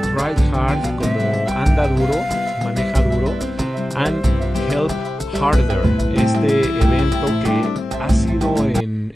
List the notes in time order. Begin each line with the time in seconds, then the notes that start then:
Already playing: G2 F3 B3 D4 A4
0.02 muted cavaquinho stroke, pandeiro, maracas, surdo
0.17 D3 G4 B4 D5, pandeiro, maracas, surdo
0.36 D3 F3 B3 D4, pandeiro, maracas, surdo
0.53 G4 B4 D5, pandeiro, maracas
0.68 F3 B3 D4 F4 G4 B4 D5 G5, pandeiro
0.83 B2 G4 B4 D5 F5, pandeiro, maracas, surdo
1.00 C3 G3 B3 E4 B4 C5 E5, pandeiro, maracas, surdo
1.04 E4
1.16 G3 B3 B4 C5 E5, pandeiro, maracas
1.20 E4
1.31 muted cavaquinho stroke, pandeiro
1.46 G3 B4 C5 E5 G5, pandeiro, maracas, surdo
1.65 G2 C3 G3 B3 E4, pandeiro, maracas, surdo
1.82 B4 C5 E5, pandeiro, maracas
1.95 G3 B3 E4 B4 C5 E5 F5, pandeiro
2.09 B4 C5 E5, pandeiro, maracas, surdo
2.29 C3 G3 B3 E4 B4 C5 E5, pandeiro, maracas, surdo
2.46 B4 C5 E5, pandeiro, maracas
2.61 G3 B3 E4, muted cavaquinho stroke, pandeiro
2.75 G3 B4 C5 E5, pandeiro, maracas, surdo
2.95 G2 G3 B3 E4, pandeiro, maracas, surdo
3.10 B4 C5 E5, pandeiro, maracas
3.25 G3 B3 E4 B4 C5 D5 E5, pandeiro
3.39 C4 B4 C5 E5, pandeiro, maracas, surdo
3.57 C3 E4 B4 C5 E5, pandeiro, maracas, surdo
3.74 G3 E4 B4 C5 E5, pandeiro, maracas
3.89 muted cavaquinho stroke, pandeiro, maracas
4.04 G3 C5 E5, pandeiro, maracas, surdo
4.23 G2 C3 G3 B3 E4, pandeiro, maracas, surdo
4.40 F4 B4 C5 E5, pandeiro, maracas
4.54 G3 B3 E4 G4 B4 C5 E5, pandeiro, maracas
4.69 B4 C5 E5, pandeiro, maracas, surdo
4.87 C3 G3 E4 G4 B4 C5 E5, pandeiro, maracas, surdo
5.04 B4 C5 E5, pandeiro, maracas
5.19 A4, muted cavaquinho stroke, pandeiro, maracas, surdo
5.33 G3 B4 C5 E5, pandeiro, maracas, surdo
5.52 G2 B2 G3 B3 E4 B4, pandeiro, tamborim, maracas, surdo
5.69 B4 C5 E5, pandeiro, tamborim, maracas
5.83 A2 G3 B3 E4 B4 C5 E5, surdo, pandeiro
5.98 B4 C5 E5, pandeiro, maracas, surdo
6.16 A2 G3 C4 E4 G4 C5 E5 A5, pandeiro, maracas, surdo
6.33 G3 C4 E4 C5 E5 A5, pandeiro, tamborim, maracas
6.47 E4, muted cavaquinho stroke, pandeiro, maracas
6.62 E3, pandeiro, maracas, surdo
6.80 E3 G3 A3 C4 E4 G4 C5 E5 A5, pandeiro, tamborim, maracas, surdo
6.97 C5 E5 A5, pandeiro, tamborim, maracas
7.12 G4 C5 E5 A5, pandeiro, tamborim, maracas
7.26 A2 C5 E5 A5, pandeiro, maracas, surdo
7.45 A2 G3 A3 C4 D4 E4 G4 C5 E5 A5, pandeiro, tamborim, maracas, surdo
7.62 G3 C4 E4 C5 E5 A5, pandeiro, maracas
7.76 C4, muted cavaquinho stroke, pandeiro
7.91 C5 E5 A5, pandeiro, tamborim, maracas, surdo
8.09 A2 E3 G3 C4 E4, pandeiro, tamborim, maracas, surdo
8.27 C5 E5 A5, pandeiro, maracas
8.40 G3 C4 E4 G4 C5 E5 A5, pandeiro, tamborim, maracas
8.55 A2 C5 E5 A5, pandeiro, maracas, surdo
8.74 G2 G3 A#3 F4 G4 A4 A#4 D5 F5, pandeiro, maracas, surdo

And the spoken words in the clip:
Ride Hard, como anda duro, maneja duro, and Help Harder. Este evento que ha sido en,